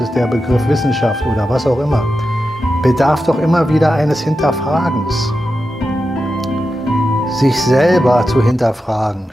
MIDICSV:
0, 0, Header, 1, 5, 480
1, 0, Start_track
1, 0, Tempo, 706714
1, 344, Time_signature, 9, 3, 24, 8
1, 5781, End_track
2, 0, Start_track
2, 0, Title_t, "Flute"
2, 0, Program_c, 0, 73
2, 0, Note_on_c, 0, 81, 108
2, 103, Note_on_c, 0, 78, 85
2, 113, Note_off_c, 0, 81, 0
2, 342, Note_off_c, 0, 78, 0
2, 346, Note_on_c, 0, 79, 106
2, 825, Note_on_c, 0, 81, 89
2, 835, Note_off_c, 0, 79, 0
2, 1121, Note_off_c, 0, 81, 0
2, 1308, Note_on_c, 0, 84, 103
2, 1788, Note_on_c, 0, 83, 88
2, 1798, Note_off_c, 0, 84, 0
2, 2035, Note_on_c, 0, 81, 89
2, 2045, Note_off_c, 0, 83, 0
2, 2510, Note_off_c, 0, 81, 0
2, 2514, Note_on_c, 0, 79, 79
2, 2567, Note_off_c, 0, 79, 0
2, 2750, Note_on_c, 0, 81, 104
2, 3231, Note_on_c, 0, 83, 88
2, 3241, Note_off_c, 0, 81, 0
2, 3474, Note_on_c, 0, 84, 92
2, 3484, Note_off_c, 0, 83, 0
2, 3590, Note_on_c, 0, 86, 85
2, 3596, Note_off_c, 0, 84, 0
2, 3621, Note_on_c, 0, 84, 92
2, 3628, Note_off_c, 0, 86, 0
2, 3705, Note_on_c, 0, 83, 85
2, 3712, Note_off_c, 0, 84, 0
2, 3736, Note_on_c, 0, 84, 92
2, 3743, Note_off_c, 0, 83, 0
2, 3949, Note_on_c, 0, 81, 78
2, 3959, Note_off_c, 0, 84, 0
2, 3975, Note_on_c, 0, 79, 85
2, 3981, Note_off_c, 0, 81, 0
2, 4194, Note_on_c, 0, 84, 102
2, 4204, Note_off_c, 0, 79, 0
2, 4485, Note_off_c, 0, 84, 0
2, 4666, Note_on_c, 0, 83, 107
2, 4908, Note_on_c, 0, 81, 103
2, 4918, Note_off_c, 0, 83, 0
2, 5385, Note_on_c, 0, 83, 89
2, 5395, Note_off_c, 0, 81, 0
2, 5624, Note_off_c, 0, 83, 0
2, 5628, Note_on_c, 0, 84, 100
2, 5781, Note_off_c, 0, 84, 0
2, 5781, End_track
3, 0, Start_track
3, 0, Title_t, "Harp"
3, 0, Program_c, 1, 46
3, 0, Note_on_c, 1, 60, 92
3, 0, Note_on_c, 1, 64, 79
3, 0, Note_on_c, 1, 67, 80
3, 0, Note_on_c, 1, 69, 83
3, 100, Note_off_c, 1, 60, 0
3, 102, Note_on_c, 1, 60, 80
3, 150, Note_off_c, 1, 69, 0
3, 337, Note_off_c, 1, 60, 0
3, 340, Note_on_c, 1, 60, 88
3, 739, Note_off_c, 1, 67, 0
3, 819, Note_on_c, 1, 69, 81
3, 1051, Note_off_c, 1, 60, 0
3, 1054, Note_on_c, 1, 60, 86
3, 1296, Note_on_c, 1, 67, 76
3, 1636, Note_off_c, 1, 64, 0
3, 1777, Note_off_c, 1, 60, 0
3, 1780, Note_on_c, 1, 60, 84
3, 2020, Note_on_c, 1, 64, 81
3, 2256, Note_off_c, 1, 60, 0
3, 2259, Note_on_c, 1, 60, 70
3, 2310, Note_off_c, 1, 69, 0
3, 2497, Note_off_c, 1, 60, 0
3, 2500, Note_on_c, 1, 60, 81
3, 2895, Note_off_c, 1, 67, 0
3, 2978, Note_on_c, 1, 67, 88
3, 3213, Note_off_c, 1, 60, 0
3, 3215, Note_on_c, 1, 60, 79
3, 3456, Note_off_c, 1, 67, 0
3, 3459, Note_on_c, 1, 67, 77
3, 3794, Note_off_c, 1, 64, 0
3, 3940, Note_off_c, 1, 60, 0
3, 3943, Note_on_c, 1, 60, 98
3, 4181, Note_on_c, 1, 64, 88
3, 4416, Note_off_c, 1, 60, 0
3, 4419, Note_on_c, 1, 60, 76
3, 4658, Note_off_c, 1, 60, 0
3, 4661, Note_on_c, 1, 60, 86
3, 5058, Note_off_c, 1, 67, 0
3, 5142, Note_on_c, 1, 67, 87
3, 5381, Note_off_c, 1, 60, 0
3, 5384, Note_on_c, 1, 60, 87
3, 5617, Note_off_c, 1, 67, 0
3, 5620, Note_on_c, 1, 67, 78
3, 5781, Note_off_c, 1, 60, 0
3, 5781, Note_off_c, 1, 64, 0
3, 5781, Note_off_c, 1, 67, 0
3, 5781, End_track
4, 0, Start_track
4, 0, Title_t, "Analog synth pad"
4, 0, Program_c, 2, 89
4, 2509, Note_on_c, 2, 52, 77
4, 2510, Note_on_c, 2, 55, 72
4, 2510, Note_on_c, 2, 60, 78
4, 5781, Note_off_c, 2, 52, 0
4, 5781, Note_off_c, 2, 55, 0
4, 5781, Note_off_c, 2, 60, 0
4, 5781, End_track
5, 0, Start_track
5, 0, Title_t, "Upright bass"
5, 0, Program_c, 3, 32
5, 0, Note_on_c, 3, 40, 105
5, 166, Note_off_c, 3, 40, 0
5, 342, Note_on_c, 3, 45, 98
5, 525, Note_off_c, 3, 45, 0
5, 822, Note_on_c, 3, 40, 79
5, 1186, Note_off_c, 3, 40, 0
5, 1304, Note_on_c, 3, 45, 103
5, 1668, Note_off_c, 3, 45, 0
5, 1785, Note_on_c, 3, 40, 91
5, 2329, Note_off_c, 3, 40, 0
5, 2503, Note_on_c, 3, 45, 105
5, 2685, Note_off_c, 3, 45, 0
5, 2984, Note_on_c, 3, 43, 92
5, 3347, Note_off_c, 3, 43, 0
5, 3463, Note_on_c, 3, 45, 100
5, 3826, Note_off_c, 3, 45, 0
5, 3948, Note_on_c, 3, 43, 97
5, 4491, Note_off_c, 3, 43, 0
5, 4664, Note_on_c, 3, 45, 102
5, 4845, Note_off_c, 3, 45, 0
5, 5144, Note_on_c, 3, 43, 87
5, 5506, Note_off_c, 3, 43, 0
5, 5619, Note_on_c, 3, 45, 106
5, 5781, Note_off_c, 3, 45, 0
5, 5781, End_track
0, 0, End_of_file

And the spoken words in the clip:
es der Begriff Wissenschaft oder was auch immer, bedarf doch immer wieder eines Hinterfragens sich selber zu hinterfragen.